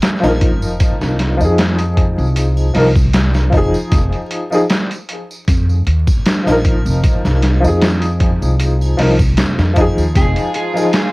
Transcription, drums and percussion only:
0.02 snare, closed hi-hat, tambourine
0.23 snare, tambourine, triangle
0.41 kick, closed hi-hat
0.62 tambourine
0.80 kick, closed hi-hat, tambourine
1.01 snare, tambourine
1.19 snare, closed hi-hat
1.40 tambourine
1.58 snare, closed hi-hat, tambourine
1.78 closed hi-hat, tambourine
1.97 kick, closed hi-hat
2.19 tambourine
2.36 closed hi-hat, tambourine
2.57 tambourine, triangle
2.75 snare, open hi-hat
2.96 kick, tambourine
3.13 snare, closed hi-hat, tambourine
3.34 snare, tambourine
3.52 kick, closed hi-hat, triangle
3.74 tambourine
3.92 kick, closed hi-hat, tambourine
4.13 closed hi-hat, tambourine
4.31 closed hi-hat
4.52 tambourine
4.70 snare, closed hi-hat, tambourine
4.91 closed hi-hat, tambourine
5.09 closed hi-hat
5.31 tambourine
5.48 kick, closed hi-hat, tambourine
5.69 tambourine
5.87 closed hi-hat
6.07 kick, tambourine, triangle
6.26 snare, closed hi-hat, tambourine
6.47 snare, tambourine, triangle
6.65 kick, closed hi-hat
6.86 tambourine
7.03 kick, closed hi-hat, tambourine
7.25 snare, tambourine, triangle
7.42 snare, closed hi-hat
7.64 tambourine
7.82 snare, closed hi-hat, tambourine
8.02 closed hi-hat, tambourine
8.20 kick, closed hi-hat
8.42 tambourine
8.60 closed hi-hat, tambourine
8.81 tambourine, triangle
8.99 snare, open hi-hat
9.19 kick, tambourine
9.37 snare, closed hi-hat, tambourine
9.59 snare, tambourine
9.76 kick, closed hi-hat, triangle
9.98 tambourine
10.15 kick, closed hi-hat, tambourine
10.36 closed hi-hat, tambourine
10.54 closed hi-hat
10.77 tambourine
10.93 snare, closed hi-hat, tambourine

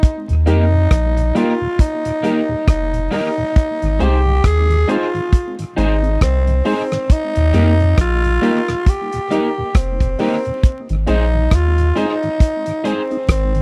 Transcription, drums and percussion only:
0.03 kick, closed hi-hat
0.29 closed hi-hat
0.47 closed hi-hat
0.91 kick, cross-stick, closed hi-hat
1.17 closed hi-hat
1.36 closed hi-hat
1.79 kick, closed hi-hat
2.05 closed hi-hat
2.24 closed hi-hat
2.68 kick, cross-stick, closed hi-hat
2.94 closed hi-hat
3.12 open hi-hat
3.56 kick, closed hi-hat
3.82 closed hi-hat
4.00 closed hi-hat
4.44 kick, cross-stick, closed hi-hat
4.70 closed hi-hat
4.89 closed hi-hat
5.15 closed hi-hat
5.33 kick, closed hi-hat
5.59 closed hi-hat
5.78 closed hi-hat
6.04 closed hi-hat
6.21 kick, cross-stick, closed hi-hat
6.47 closed hi-hat
6.65 open hi-hat
6.92 cross-stick, closed hi-hat
7.10 kick, closed hi-hat
7.36 closed hi-hat
7.54 closed hi-hat
7.80 closed hi-hat
7.98 kick, cross-stick, closed hi-hat
8.24 closed hi-hat
8.43 closed hi-hat
8.68 cross-stick, closed hi-hat
8.86 kick, closed hi-hat
9.13 closed hi-hat
9.31 closed hi-hat
9.75 kick, cross-stick, closed hi-hat
10.00 kick, closed hi-hat
10.19 open hi-hat
10.45 closed hi-hat
10.63 kick, closed hi-hat
10.89 closed hi-hat
11.07 closed hi-hat
11.51 kick, cross-stick, closed hi-hat
11.78 closed hi-hat
11.96 closed hi-hat
12.23 closed hi-hat
12.40 kick, closed hi-hat
12.66 closed hi-hat
12.85 closed hi-hat
13.11 closed hi-hat
13.29 kick, cross-stick, closed hi-hat
13.55 closed hi-hat

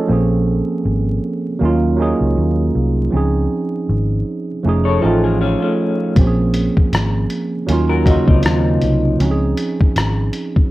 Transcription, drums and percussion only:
6.16 kick, closed hi-hat
6.54 closed hi-hat
6.77 kick
6.93 cross-stick, closed hi-hat
7.30 closed hi-hat
7.69 closed hi-hat
8.06 kick, closed hi-hat
8.28 kick
8.43 cross-stick, closed hi-hat
8.82 closed hi-hat
9.20 closed hi-hat
9.57 closed hi-hat
9.81 kick
9.96 cross-stick, closed hi-hat
10.33 closed hi-hat
10.56 kick

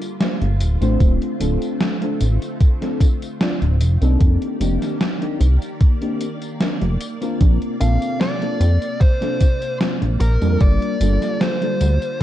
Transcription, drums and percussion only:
0.02 closed hi-hat, tambourine
0.21 snare, closed hi-hat, tambourine
0.42 closed hi-hat
0.61 closed hi-hat, tambourine
0.82 closed hi-hat, tambourine
1.00 kick, closed hi-hat, tambourine
1.22 closed hi-hat
1.41 closed hi-hat, tambourine
1.62 closed hi-hat, tambourine
1.81 snare, closed hi-hat, tambourine
2.02 closed hi-hat
2.21 closed hi-hat, tambourine
2.42 closed hi-hat, tambourine
2.60 kick, closed hi-hat, tambourine
2.82 snare, closed hi-hat
3.00 kick, closed hi-hat, tambourine
3.22 closed hi-hat, tambourine
3.41 snare, closed hi-hat, tambourine
3.62 closed hi-hat
3.81 closed hi-hat, tambourine
4.02 closed hi-hat, tambourine
4.21 kick, closed hi-hat, tambourine
4.42 closed hi-hat
4.61 closed hi-hat, tambourine
4.82 snare, closed hi-hat, tambourine
5.01 snare, closed hi-hat, tambourine
5.22 closed hi-hat
5.41 closed hi-hat, tambourine
5.62 closed hi-hat, tambourine
5.81 kick, closed hi-hat, tambourine
6.02 closed hi-hat
6.21 closed hi-hat, tambourine
6.42 closed hi-hat, tambourine
6.61 snare, closed hi-hat, tambourine
6.82 closed hi-hat
7.01 closed hi-hat, tambourine
7.22 closed hi-hat, tambourine
7.41 kick, closed hi-hat, tambourine
7.62 closed hi-hat
7.81 closed hi-hat, tambourine
8.02 closed hi-hat, tambourine
8.21 snare, closed hi-hat, tambourine
8.42 closed hi-hat
8.61 closed hi-hat, tambourine
8.82 closed hi-hat, tambourine
9.01 kick, closed hi-hat, tambourine
9.22 snare, closed hi-hat
9.41 kick, closed hi-hat, tambourine
9.62 closed hi-hat, tambourine
9.81 snare, closed hi-hat, tambourine
10.02 closed hi-hat
10.20 closed hi-hat, tambourine
10.42 closed hi-hat, tambourine
10.61 kick, closed hi-hat, tambourine
10.82 closed hi-hat
11.01 closed hi-hat, tambourine
11.22 snare, closed hi-hat, tambourine
11.41 snare, closed hi-hat, tambourine
11.62 closed hi-hat
11.81 closed hi-hat, tambourine
12.02 closed hi-hat, tambourine

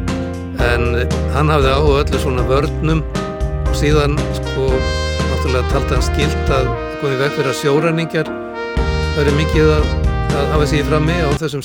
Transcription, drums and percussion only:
0.08 snare, clap, closed hi-hat
0.21 snare
0.33 closed hi-hat
0.59 kick, closed hi-hat
0.85 closed hi-hat
1.11 snare, clap, closed hi-hat
1.36 closed hi-hat
1.62 kick, closed hi-hat
1.87 kick, closed hi-hat
2.13 snare, clap, closed hi-hat
2.26 closed hi-hat
2.38 kick, closed hi-hat
2.64 closed hi-hat
2.89 kick, closed hi-hat
3.15 snare, clap, closed hi-hat
3.40 kick, closed hi-hat
3.66 kick, closed hi-hat
3.91 kick, closed hi-hat
4.17 snare, clap, closed hi-hat
4.30 snare, closed hi-hat
4.43 closed hi-hat
4.68 kick, closed hi-hat
4.94 closed hi-hat
5.07 closed hi-hat
5.20 snare, clap, closed hi-hat
5.45 closed hi-hat
5.70 kick, closed hi-hat
5.96 kick, closed hi-hat
6.22 snare, clap, closed hi-hat
6.35 snare
6.48 kick, closed hi-hat
8.77 kick, crash
9.03 closed hi-hat
9.28 snare, clap, closed hi-hat
9.53 kick, closed hi-hat
9.79 kick, closed hi-hat
10.04 kick, closed hi-hat
10.30 snare, clap, closed hi-hat
10.43 snare
10.55 kick, open hi-hat
10.81 closed hi-hat
11.06 closed hi-hat
11.19 closed hi-hat
11.31 snare, clap, closed hi-hat

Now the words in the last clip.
En hann hafði áhuga öllu svona vörnum og síðan sko náttúrulega taldi hann skilt að komið vekk fyrir að sjóræningar Eru mikið að, að hafa í frammi á þessum